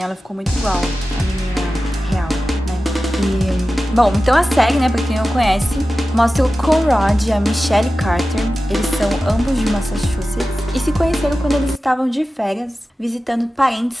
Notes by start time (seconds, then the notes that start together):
0.01 ride
0.46 F1 G#3 A#3 D#4 G4, kick, crash, ride, downlifter
0.56 snare
0.65 ride
0.74 snare
0.83 snare, ride
0.93 ride
1.01 ride
1.11 snare
1.20 kick, ride
1.30 ride
1.38 ride
1.48 G#1
1.57 snare, ride
1.75 snare, ride
1.85 snare
1.94 ride
2.12 kick, ride
2.31 snare, ride
2.49 C2, snare, ride
2.68 ride
2.86 snare, ride
2.95 snare, ride
3.04 snare, ride
3.14 snare, ride
3.23 snare, ride
3.32 A#1, ride
3.41 A#1 C4 D4 G#4, kick, ride
3.51 snare
3.59 ride
3.69 snare
3.78 snare, ride
3.87 ride
3.96 ride
4.06 snare
4.15 kick, ride
4.24 ride
4.33 ride
4.42 D2
4.51 snare, ride
4.70 snare, ride
4.79 ride
4.88 ride
4.98 snare, ride
5.07 ride
5.16 ride
5.25 snare, ride
5.43 F1, ride
5.62 kick, ride
5.71 snare
5.80 D2, ride
5.90 snare
5.99 snare, ride
6.08 ride
6.17 ride
6.35 C2 C4 D#4, kick, ride
6.45 snare
6.54 ride
6.63 snare
6.72 snare, ride
6.82 ride
6.90 ride
7.00 snare
7.09 kick, ride
7.19 ride
7.27 ride
7.37 D#2
7.46 snare, ride
7.64 snare, ride
7.74 snare
7.83 ride
8.01 kick, ride
8.19 snare, ride
8.37 G1, snare, ride
8.56 ride
8.75 snare, ride
8.84 snare, ride
8.93 snare, ride
9.02 snare, ride
9.11 snare, ride
9.21 F2, ride
9.30 D#1 G3 F4, kick, ride
9.39 snare
9.48 ride
9.58 snare
9.67 snare, ride
9.76 ride
9.85 ride
9.95 snare
10.03 kick, ride
10.13 ride
10.22 ride
10.31 G1
10.40 snare, ride
10.59 snare, ride
10.68 snare
10.77 ride
10.95 kick, ride
11.14 snare, ride
11.32 A#1, ride
11.51 snare, ride
11.69 snare, ride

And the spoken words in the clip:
Ela ficou muito igual à menina real, né? E, bom, então a série, né, pra quem não conhece, mostra o Conrad e a Michelle Carter. Eles são ambos de Massachusetts e se conheceram quando eles estavam de férias visitando parentes